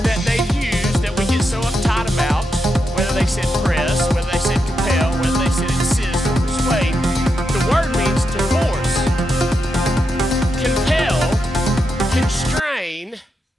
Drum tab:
CC |x---------------|----------------|----------------|----------------|
RD |--x---x---x---x-|--x---x---x---x-|--x---x---x---x-|--x---x---x---x-|
HH |xxoxxxoxxxoxxxox|xxoxxxoxxxoxxxox|xxoxxxoxxxoxxxox|xxoxxxoxxxoxxxox|
TB |xx-xxx-xxx-xxx-x|xx-xxx-xxx-xxx-x|xx-xxx-xxx-xxx-x|xx-xxx-xxx-xxx-x|
T2 |--o----o-----o--|--o----o-----o--|--o----o-----o--|--o----o-----o--|
BD |o---o---o---o---|o---o---o---o---|o---o---o---o---|o---o---o---o---|

CC |----------------|----------------|----------------|
RD |--x---x---x---x-|--x---x---x---x-|--x---x---x---x-|
HH |xxoxxxoxxxoxxxox|xxoxxxoxxxoxxxox|xxoxxxoxxxoxxxox|
TB |xx-xxx-xxx-xxx-x|xx-xxx-xxx-xxx-x|xx-xxx-xxx-xxx-x|
T2 |--o----o-----o--|--o----o-----o--|--o----o-----o--|
BD |o---o---o---o---|o---o---o---o---|o---o---o---o---|